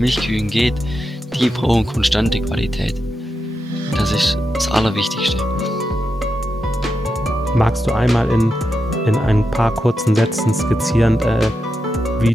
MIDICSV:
0, 0, Header, 1, 8, 480
1, 0, Start_track
1, 0, Key_signature, 2, "minor"
1, 0, Tempo, 416667
1, 682, Time_signature, 4, 2, 24, 8
1, 14163, End_track
2, 0, Start_track
2, 0, Title_t, "Synth bell"
2, 0, Program_c, 0, 98
2, 4763, Note_on_c, 0, 83, 77
2, 5213, Note_off_c, 0, 83, 0
2, 5241, Note_on_c, 0, 85, 86
2, 5693, Note_off_c, 0, 85, 0
2, 5721, Note_on_c, 0, 86, 90
2, 5949, Note_off_c, 0, 86, 0
2, 5961, Note_on_c, 0, 88, 92
2, 6189, Note_off_c, 0, 88, 0
2, 6201, Note_on_c, 0, 86, 79
2, 6429, Note_off_c, 0, 86, 0
2, 6682, Note_on_c, 0, 83, 86
2, 7133, Note_off_c, 0, 83, 0
2, 7162, Note_on_c, 0, 85, 78
2, 7613, Note_off_c, 0, 85, 0
2, 7643, Note_on_c, 0, 83, 81
2, 7870, Note_off_c, 0, 83, 0
2, 7881, Note_on_c, 0, 85, 86
2, 8109, Note_off_c, 0, 85, 0
2, 8123, Note_on_c, 0, 81, 80
2, 8350, Note_off_c, 0, 81, 0
2, 8603, Note_on_c, 0, 83, 83
2, 9053, Note_off_c, 0, 83, 0
2, 9080, Note_on_c, 0, 85, 81
2, 9532, Note_off_c, 0, 85, 0
2, 9561, Note_on_c, 0, 86, 77
2, 9789, Note_off_c, 0, 86, 0
2, 9801, Note_on_c, 0, 88, 83
2, 10029, Note_off_c, 0, 88, 0
2, 10041, Note_on_c, 0, 86, 83
2, 10269, Note_off_c, 0, 86, 0
2, 10519, Note_on_c, 0, 83, 67
2, 10972, Note_off_c, 0, 83, 0
2, 11001, Note_on_c, 0, 85, 85
2, 11452, Note_off_c, 0, 85, 0
2, 11481, Note_on_c, 0, 83, 76
2, 11932, Note_off_c, 0, 83, 0
2, 11959, Note_on_c, 0, 81, 87
2, 12188, Note_off_c, 0, 81, 0
2, 12443, Note_on_c, 0, 83, 77
2, 12894, Note_off_c, 0, 83, 0
2, 12921, Note_on_c, 0, 85, 90
2, 13373, Note_off_c, 0, 85, 0
2, 13401, Note_on_c, 0, 86, 89
2, 13629, Note_off_c, 0, 86, 0
2, 13642, Note_on_c, 0, 88, 89
2, 13870, Note_off_c, 0, 88, 0
2, 13883, Note_on_c, 0, 86, 83
2, 14110, Note_off_c, 0, 86, 0
2, 14163, End_track
3, 0, Start_track
3, 0, Title_t, "Harp"
3, 0, Program_c, 1, 46
3, 4528, Note_on_c, 1, 74, 108
3, 4759, Note_on_c, 1, 71, 76
3, 5240, Note_on_c, 1, 73, 90
3, 5309, Note_off_c, 1, 74, 0
3, 5721, Note_off_c, 1, 71, 0
3, 5726, Note_on_c, 1, 71, 85
3, 5958, Note_on_c, 1, 69, 86
3, 6198, Note_off_c, 1, 73, 0
3, 6202, Note_on_c, 1, 73, 81
3, 6448, Note_off_c, 1, 73, 0
3, 6453, Note_on_c, 1, 73, 97
3, 6678, Note_off_c, 1, 71, 0
3, 6682, Note_on_c, 1, 71, 75
3, 7150, Note_off_c, 1, 73, 0
3, 7155, Note_on_c, 1, 73, 85
3, 7641, Note_off_c, 1, 71, 0
3, 7645, Note_on_c, 1, 71, 81
3, 7875, Note_off_c, 1, 69, 0
3, 7879, Note_on_c, 1, 69, 86
3, 8113, Note_off_c, 1, 73, 0
3, 8118, Note_on_c, 1, 73, 94
3, 8361, Note_on_c, 1, 74, 107
3, 8431, Note_off_c, 1, 73, 0
3, 8590, Note_off_c, 1, 71, 0
3, 8595, Note_on_c, 1, 71, 80
3, 9090, Note_on_c, 1, 73, 83
3, 9159, Note_off_c, 1, 74, 0
3, 9561, Note_off_c, 1, 71, 0
3, 9565, Note_on_c, 1, 71, 80
3, 9796, Note_off_c, 1, 69, 0
3, 9801, Note_on_c, 1, 69, 91
3, 10040, Note_off_c, 1, 73, 0
3, 10045, Note_on_c, 1, 73, 83
3, 10280, Note_on_c, 1, 76, 100
3, 10515, Note_off_c, 1, 71, 0
3, 10520, Note_on_c, 1, 71, 78
3, 10997, Note_off_c, 1, 73, 0
3, 11001, Note_on_c, 1, 73, 82
3, 11479, Note_off_c, 1, 71, 0
3, 11483, Note_on_c, 1, 71, 86
3, 11717, Note_off_c, 1, 69, 0
3, 11721, Note_on_c, 1, 69, 85
3, 11959, Note_off_c, 1, 71, 0
3, 11963, Note_on_c, 1, 71, 84
3, 12207, Note_on_c, 1, 74, 110
3, 12265, Note_off_c, 1, 76, 0
3, 12276, Note_off_c, 1, 73, 0
3, 12434, Note_off_c, 1, 71, 0
3, 12439, Note_on_c, 1, 71, 76
3, 12921, Note_on_c, 1, 73, 88
3, 12990, Note_off_c, 1, 74, 0
3, 13400, Note_off_c, 1, 71, 0
3, 13404, Note_on_c, 1, 71, 86
3, 13633, Note_off_c, 1, 69, 0
3, 13637, Note_on_c, 1, 69, 84
3, 13877, Note_off_c, 1, 73, 0
3, 13882, Note_on_c, 1, 73, 82
3, 14127, Note_off_c, 1, 73, 0
3, 14163, Note_off_c, 1, 69, 0
3, 14163, Note_off_c, 1, 71, 0
3, 14163, End_track
4, 0, Start_track
4, 0, Title_t, "Synth keys"
4, 0, Program_c, 2, 88
4, 0, Control_c, 2, 64, 127
4, 0, Note_on_c, 2, 49, 70
4, 0, Note_on_c, 2, 54, 62
4, 0, Note_on_c, 2, 57, 65
4, 0, Note_on_c, 2, 66, 65
4, 0, Note_on_c, 2, 69, 77
4, 144, Note_off_c, 2, 49, 0
4, 158, Note_off_c, 2, 54, 0
4, 172, Note_on_c, 2, 49, 54
4, 173, Note_off_c, 2, 57, 0
4, 185, Note_on_c, 2, 54, 46
4, 187, Note_off_c, 2, 66, 0
4, 200, Note_on_c, 2, 57, 48
4, 202, Note_off_c, 2, 69, 0
4, 214, Note_on_c, 2, 66, 48
4, 229, Note_on_c, 2, 71, 61
4, 626, Note_on_c, 2, 50, 72
4, 641, Note_off_c, 2, 54, 0
4, 654, Note_on_c, 2, 54, 62
4, 667, Note_off_c, 2, 49, 0
4, 681, Note_off_c, 2, 57, 0
4, 683, Note_on_c, 2, 59, 66
4, 688, Note_off_c, 2, 66, 0
4, 695, Note_off_c, 2, 71, 0
4, 695, Control_c, 2, 64, 0
4, 712, Note_on_c, 2, 66, 62
4, 740, Note_on_c, 2, 71, 75
4, 912, Control_c, 2, 64, 127
4, 2535, Note_off_c, 2, 50, 0
4, 2543, Note_on_c, 2, 52, 70
4, 2549, Note_off_c, 2, 54, 0
4, 2564, Note_off_c, 2, 59, 0
4, 2571, Note_on_c, 2, 55, 65
4, 2579, Note_off_c, 2, 66, 0
4, 2593, Note_off_c, 2, 71, 0
4, 2599, Note_on_c, 2, 59, 67
4, 2618, Control_c, 2, 64, 0
4, 2628, Note_on_c, 2, 67, 63
4, 2657, Note_on_c, 2, 71, 84
4, 2788, Control_c, 2, 64, 127
4, 4218, Note_off_c, 2, 52, 0
4, 4232, Note_off_c, 2, 55, 0
4, 4247, Note_off_c, 2, 59, 0
4, 4252, Note_on_c, 2, 52, 51
4, 4261, Note_off_c, 2, 67, 0
4, 4266, Note_on_c, 2, 55, 47
4, 4276, Note_off_c, 2, 71, 0
4, 4280, Note_on_c, 2, 59, 51
4, 4295, Note_on_c, 2, 67, 49
4, 4309, Note_on_c, 2, 74, 53
4, 4462, Note_on_c, 2, 50, 77
4, 4491, Note_on_c, 2, 54, 68
4, 4505, Note_off_c, 2, 59, 0
4, 4507, Note_off_c, 2, 52, 0
4, 4514, Note_off_c, 2, 55, 0
4, 4519, Note_on_c, 2, 59, 68
4, 4528, Note_off_c, 2, 67, 0
4, 4534, Control_c, 2, 64, 0
4, 4535, Note_off_c, 2, 74, 0
4, 4547, Note_on_c, 2, 66, 62
4, 4576, Note_on_c, 2, 71, 79
4, 4708, Control_c, 2, 64, 127
4, 5902, Note_off_c, 2, 50, 0
4, 5917, Note_off_c, 2, 54, 0
4, 5932, Note_off_c, 2, 59, 0
4, 5935, Note_on_c, 2, 50, 51
4, 5946, Note_off_c, 2, 66, 0
4, 5949, Note_on_c, 2, 54, 49
4, 5961, Note_off_c, 2, 71, 0
4, 5964, Note_on_c, 2, 59, 49
4, 5978, Note_on_c, 2, 66, 49
4, 5992, Note_on_c, 2, 71, 62
4, 6384, Note_on_c, 2, 49, 75
4, 6399, Note_off_c, 2, 54, 0
4, 6412, Note_on_c, 2, 54, 62
4, 6428, Note_off_c, 2, 50, 0
4, 6441, Note_on_c, 2, 57, 66
4, 6443, Note_off_c, 2, 59, 0
4, 6450, Note_off_c, 2, 66, 0
4, 6457, Note_off_c, 2, 71, 0
4, 6458, Control_c, 2, 64, 0
4, 6470, Note_on_c, 2, 66, 67
4, 6498, Note_on_c, 2, 69, 78
4, 6680, Control_c, 2, 64, 127
4, 7823, Note_off_c, 2, 49, 0
4, 7838, Note_off_c, 2, 54, 0
4, 7852, Note_on_c, 2, 49, 53
4, 7853, Note_off_c, 2, 57, 0
4, 7866, Note_on_c, 2, 54, 48
4, 7867, Note_off_c, 2, 66, 0
4, 7880, Note_on_c, 2, 57, 50
4, 7882, Note_off_c, 2, 69, 0
4, 7894, Note_on_c, 2, 66, 48
4, 7908, Note_on_c, 2, 71, 62
4, 8306, Note_on_c, 2, 50, 74
4, 8321, Note_off_c, 2, 54, 0
4, 8335, Note_on_c, 2, 54, 62
4, 8347, Note_off_c, 2, 49, 0
4, 8361, Note_off_c, 2, 57, 0
4, 8363, Note_on_c, 2, 59, 64
4, 8368, Note_off_c, 2, 66, 0
4, 8375, Note_off_c, 2, 71, 0
4, 8376, Control_c, 2, 64, 0
4, 8392, Note_on_c, 2, 66, 64
4, 8420, Note_on_c, 2, 71, 81
4, 8611, Control_c, 2, 64, 127
4, 10215, Note_off_c, 2, 50, 0
4, 10223, Note_on_c, 2, 52, 71
4, 10229, Note_off_c, 2, 54, 0
4, 10244, Note_off_c, 2, 59, 0
4, 10251, Note_on_c, 2, 55, 66
4, 10259, Note_off_c, 2, 66, 0
4, 10273, Note_off_c, 2, 71, 0
4, 10280, Note_on_c, 2, 59, 69
4, 10298, Control_c, 2, 64, 0
4, 10308, Note_on_c, 2, 67, 65
4, 10337, Note_on_c, 2, 71, 85
4, 10498, Control_c, 2, 64, 127
4, 11898, Note_off_c, 2, 52, 0
4, 11912, Note_off_c, 2, 55, 0
4, 11927, Note_off_c, 2, 59, 0
4, 11931, Note_on_c, 2, 52, 51
4, 11942, Note_off_c, 2, 67, 0
4, 11945, Note_on_c, 2, 55, 46
4, 11956, Note_off_c, 2, 71, 0
4, 11959, Note_on_c, 2, 59, 52
4, 11974, Note_on_c, 2, 67, 52
4, 11988, Note_on_c, 2, 74, 57
4, 12141, Note_on_c, 2, 50, 73
4, 12170, Note_on_c, 2, 54, 69
4, 12185, Note_off_c, 2, 59, 0
4, 12186, Note_off_c, 2, 52, 0
4, 12193, Note_off_c, 2, 55, 0
4, 12199, Note_on_c, 2, 59, 71
4, 12208, Note_off_c, 2, 67, 0
4, 12215, Note_off_c, 2, 74, 0
4, 12218, Control_c, 2, 64, 0
4, 12227, Note_on_c, 2, 66, 63
4, 12255, Note_on_c, 2, 71, 80
4, 12429, Control_c, 2, 64, 127
4, 13582, Note_off_c, 2, 50, 0
4, 13597, Note_off_c, 2, 54, 0
4, 13611, Note_off_c, 2, 59, 0
4, 13615, Note_on_c, 2, 50, 51
4, 13625, Note_off_c, 2, 66, 0
4, 13629, Note_on_c, 2, 54, 49
4, 13640, Note_off_c, 2, 71, 0
4, 13643, Note_on_c, 2, 59, 49
4, 13657, Note_on_c, 2, 66, 50
4, 13672, Note_on_c, 2, 71, 63
4, 14064, Note_on_c, 2, 49, 74
4, 14078, Note_off_c, 2, 54, 0
4, 14092, Note_on_c, 2, 54, 64
4, 14108, Note_off_c, 2, 50, 0
4, 14121, Note_on_c, 2, 57, 63
4, 14122, Note_off_c, 2, 59, 0
4, 14129, Note_off_c, 2, 66, 0
4, 14137, Note_off_c, 2, 71, 0
4, 14139, Control_c, 2, 64, 0
4, 14163, Note_off_c, 2, 49, 0
4, 14163, Note_off_c, 2, 54, 0
4, 14163, Note_off_c, 2, 57, 0
4, 14163, End_track
5, 0, Start_track
5, 0, Title_t, "Brass ensemble"
5, 0, Program_c, 3, 61
5, 12201, Note_on_c, 3, 50, 80
5, 12201, Note_on_c, 3, 54, 75
5, 12201, Note_on_c, 3, 59, 73
5, 12202, Note_on_c, 3, 66, 90
5, 14102, Note_off_c, 3, 50, 0
5, 14102, Note_off_c, 3, 54, 0
5, 14102, Note_off_c, 3, 59, 0
5, 14122, Note_on_c, 3, 49, 83
5, 14122, Note_on_c, 3, 54, 75
5, 14122, Note_on_c, 3, 57, 74
5, 14163, Note_off_c, 3, 49, 0
5, 14163, Note_off_c, 3, 54, 0
5, 14163, Note_off_c, 3, 57, 0
5, 14163, Note_off_c, 3, 66, 0
5, 14163, End_track
6, 0, Start_track
6, 0, Title_t, "808-style bass"
6, 0, Program_c, 4, 38
6, 0, Note_on_c, 4, 30, 97
6, 515, Note_off_c, 4, 30, 0
6, 682, Note_on_c, 4, 35, 108
6, 1142, Note_off_c, 4, 35, 0
6, 1521, Note_on_c, 4, 47, 99
6, 1867, Note_off_c, 4, 47, 0
6, 1881, Note_on_c, 4, 35, 111
6, 2121, Note_on_c, 4, 50, 100
6, 2138, Note_off_c, 4, 35, 0
6, 2235, Note_off_c, 4, 50, 0
6, 2241, Note_on_c, 4, 35, 100
6, 2587, Note_off_c, 4, 35, 0
6, 2601, Note_on_c, 4, 28, 110
6, 2842, Note_on_c, 4, 40, 94
6, 2859, Note_off_c, 4, 28, 0
6, 2956, Note_off_c, 4, 40, 0
6, 2962, Note_on_c, 4, 28, 103
6, 3562, Note_off_c, 4, 28, 0
6, 4522, Note_on_c, 4, 35, 111
6, 4763, Note_on_c, 4, 54, 97
6, 4780, Note_off_c, 4, 35, 0
6, 4876, Note_off_c, 4, 54, 0
6, 4883, Note_on_c, 4, 35, 100
6, 5573, Note_off_c, 4, 35, 0
6, 6082, Note_on_c, 4, 35, 101
6, 6427, Note_off_c, 4, 35, 0
6, 6802, Note_on_c, 4, 30, 100
6, 7608, Note_off_c, 4, 30, 0
6, 7642, Note_on_c, 4, 30, 107
6, 8122, Note_on_c, 4, 49, 104
6, 8139, Note_off_c, 4, 30, 0
6, 8242, Note_on_c, 4, 30, 100
6, 8259, Note_off_c, 4, 49, 0
6, 8356, Note_off_c, 4, 30, 0
6, 8362, Note_on_c, 4, 35, 114
6, 8707, Note_off_c, 4, 35, 0
6, 8721, Note_on_c, 4, 35, 106
6, 9682, Note_on_c, 4, 50, 100
6, 9699, Note_off_c, 4, 35, 0
6, 9910, Note_off_c, 4, 50, 0
6, 9921, Note_on_c, 4, 35, 107
6, 10267, Note_off_c, 4, 35, 0
6, 10641, Note_on_c, 4, 28, 106
6, 11241, Note_off_c, 4, 28, 0
6, 12201, Note_on_c, 4, 35, 107
6, 12441, Note_on_c, 4, 54, 97
6, 12458, Note_off_c, 4, 35, 0
6, 12555, Note_off_c, 4, 54, 0
6, 12561, Note_on_c, 4, 35, 100
6, 13252, Note_off_c, 4, 35, 0
6, 13761, Note_on_c, 4, 35, 102
6, 14107, Note_off_c, 4, 35, 0
6, 14163, End_track
7, 0, Start_track
7, 0, Title_t, "Reverse cymbal"
7, 0, Program_c, 5, 119
7, 3562, Note_on_c, 5, 60, 86
7, 4522, Note_off_c, 5, 60, 0
7, 14163, End_track
8, 0, Start_track
8, 0, Title_t, "Drums"
8, 79, Note_on_c, 9, 42, 80
8, 195, Note_off_c, 9, 42, 0
8, 199, Note_on_c, 9, 39, 90
8, 201, Note_on_c, 9, 38, 114
8, 314, Note_off_c, 9, 39, 0
8, 316, Note_off_c, 9, 38, 0
8, 448, Note_on_c, 9, 42, 82
8, 563, Note_off_c, 9, 42, 0
8, 563, Note_on_c, 9, 42, 84
8, 678, Note_off_c, 9, 42, 0
8, 682, Note_on_c, 9, 42, 75
8, 797, Note_off_c, 9, 42, 0
8, 926, Note_on_c, 9, 42, 80
8, 1041, Note_off_c, 9, 42, 0
8, 1407, Note_on_c, 9, 42, 86
8, 1522, Note_off_c, 9, 42, 0
8, 1638, Note_on_c, 9, 39, 90
8, 1641, Note_on_c, 9, 38, 114
8, 1643, Note_on_c, 9, 42, 85
8, 1754, Note_off_c, 9, 39, 0
8, 1756, Note_off_c, 9, 38, 0
8, 1758, Note_off_c, 9, 42, 0
8, 2000, Note_on_c, 9, 42, 81
8, 2115, Note_off_c, 9, 42, 0
8, 2237, Note_on_c, 9, 42, 83
8, 2352, Note_off_c, 9, 42, 0
8, 2368, Note_on_c, 9, 42, 84
8, 2483, Note_off_c, 9, 42, 0
8, 2602, Note_on_c, 9, 42, 74
8, 2717, Note_off_c, 9, 42, 0
8, 2846, Note_on_c, 9, 42, 77
8, 2961, Note_off_c, 9, 42, 0
8, 3326, Note_on_c, 9, 42, 88
8, 3441, Note_off_c, 9, 42, 0
8, 4522, Note_on_c, 9, 42, 78
8, 4602, Note_off_c, 9, 42, 0
8, 4602, Note_on_c, 9, 42, 80
8, 4682, Note_off_c, 9, 42, 0
8, 4682, Note_on_c, 9, 42, 90
8, 4766, Note_off_c, 9, 42, 0
8, 4766, Note_on_c, 9, 42, 82
8, 4881, Note_off_c, 9, 42, 0
8, 5241, Note_on_c, 9, 37, 107
8, 5247, Note_on_c, 9, 42, 90
8, 5356, Note_off_c, 9, 37, 0
8, 5362, Note_off_c, 9, 42, 0
8, 5479, Note_on_c, 9, 39, 93
8, 5481, Note_on_c, 9, 38, 118
8, 5483, Note_on_c, 9, 42, 83
8, 5594, Note_off_c, 9, 39, 0
8, 5596, Note_off_c, 9, 38, 0
8, 5598, Note_off_c, 9, 42, 0
8, 5839, Note_on_c, 9, 42, 81
8, 5954, Note_off_c, 9, 42, 0
8, 6077, Note_on_c, 9, 42, 88
8, 6192, Note_off_c, 9, 42, 0
8, 6208, Note_on_c, 9, 42, 87
8, 6323, Note_off_c, 9, 42, 0
8, 6442, Note_on_c, 9, 42, 81
8, 6557, Note_off_c, 9, 42, 0
8, 6686, Note_on_c, 9, 42, 77
8, 6801, Note_off_c, 9, 42, 0
8, 7161, Note_on_c, 9, 37, 106
8, 7166, Note_on_c, 9, 42, 91
8, 7276, Note_off_c, 9, 37, 0
8, 7282, Note_off_c, 9, 42, 0
8, 7403, Note_on_c, 9, 42, 84
8, 7518, Note_off_c, 9, 42, 0
8, 7760, Note_on_c, 9, 42, 81
8, 7875, Note_off_c, 9, 42, 0
8, 7879, Note_on_c, 9, 39, 93
8, 7881, Note_on_c, 9, 38, 118
8, 7994, Note_off_c, 9, 39, 0
8, 7996, Note_off_c, 9, 38, 0
8, 8129, Note_on_c, 9, 42, 84
8, 8243, Note_off_c, 9, 42, 0
8, 8243, Note_on_c, 9, 42, 84
8, 8359, Note_off_c, 9, 42, 0
8, 8362, Note_on_c, 9, 42, 79
8, 8477, Note_off_c, 9, 42, 0
8, 8606, Note_on_c, 9, 42, 81
8, 8721, Note_off_c, 9, 42, 0
8, 9081, Note_on_c, 9, 37, 105
8, 9087, Note_on_c, 9, 42, 92
8, 9196, Note_off_c, 9, 37, 0
8, 9202, Note_off_c, 9, 42, 0
8, 9319, Note_on_c, 9, 39, 94
8, 9322, Note_on_c, 9, 38, 116
8, 9324, Note_on_c, 9, 42, 82
8, 9435, Note_off_c, 9, 39, 0
8, 9437, Note_off_c, 9, 38, 0
8, 9439, Note_off_c, 9, 42, 0
8, 9680, Note_on_c, 9, 42, 84
8, 9795, Note_off_c, 9, 42, 0
8, 9917, Note_on_c, 9, 42, 84
8, 10032, Note_off_c, 9, 42, 0
8, 10048, Note_on_c, 9, 42, 85
8, 10164, Note_off_c, 9, 42, 0
8, 10282, Note_on_c, 9, 42, 76
8, 10397, Note_off_c, 9, 42, 0
8, 10526, Note_on_c, 9, 42, 79
8, 10641, Note_off_c, 9, 42, 0
8, 11001, Note_on_c, 9, 37, 105
8, 11006, Note_on_c, 9, 42, 89
8, 11116, Note_off_c, 9, 37, 0
8, 11122, Note_off_c, 9, 42, 0
8, 11243, Note_on_c, 9, 42, 86
8, 11358, Note_off_c, 9, 42, 0
8, 11599, Note_on_c, 9, 42, 83
8, 11714, Note_off_c, 9, 42, 0
8, 11718, Note_on_c, 9, 39, 90
8, 11720, Note_on_c, 9, 38, 117
8, 11833, Note_off_c, 9, 39, 0
8, 11835, Note_off_c, 9, 38, 0
8, 11962, Note_on_c, 9, 37, 103
8, 11968, Note_on_c, 9, 42, 83
8, 12077, Note_off_c, 9, 37, 0
8, 12083, Note_off_c, 9, 42, 0
8, 12083, Note_on_c, 9, 42, 85
8, 12198, Note_off_c, 9, 42, 0
8, 12201, Note_on_c, 9, 42, 79
8, 12316, Note_off_c, 9, 42, 0
8, 12445, Note_on_c, 9, 42, 78
8, 12560, Note_off_c, 9, 42, 0
8, 12920, Note_on_c, 9, 37, 104
8, 12926, Note_on_c, 9, 42, 91
8, 13036, Note_off_c, 9, 37, 0
8, 13041, Note_off_c, 9, 42, 0
8, 13158, Note_on_c, 9, 39, 93
8, 13160, Note_on_c, 9, 38, 115
8, 13162, Note_on_c, 9, 42, 83
8, 13273, Note_off_c, 9, 39, 0
8, 13275, Note_off_c, 9, 38, 0
8, 13277, Note_off_c, 9, 42, 0
8, 13519, Note_on_c, 9, 42, 82
8, 13634, Note_off_c, 9, 42, 0
8, 13756, Note_on_c, 9, 42, 85
8, 13871, Note_off_c, 9, 42, 0
8, 13888, Note_on_c, 9, 42, 82
8, 14003, Note_off_c, 9, 42, 0
8, 14121, Note_on_c, 9, 42, 77
8, 14163, Note_off_c, 9, 42, 0
8, 14163, End_track
0, 0, End_of_file